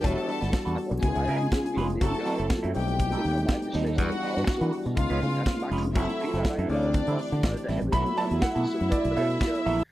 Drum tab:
HH |xxox-xoxxxox-xox|xxox-xoxxxox-xox|xxox-xoxxxox-xox|xxox-xoxxxox-xox|
SD |---oo-------o---|----o-------o---|---oo-------o---|---oo-------o---|
BD |o---o---o---o---|o---o---o---o---|o---o---o---o---|o---o---o---o---|

HH |xxox-xoxxxox-xox|
SD |----o-------o---|
BD |o---o---o---o---|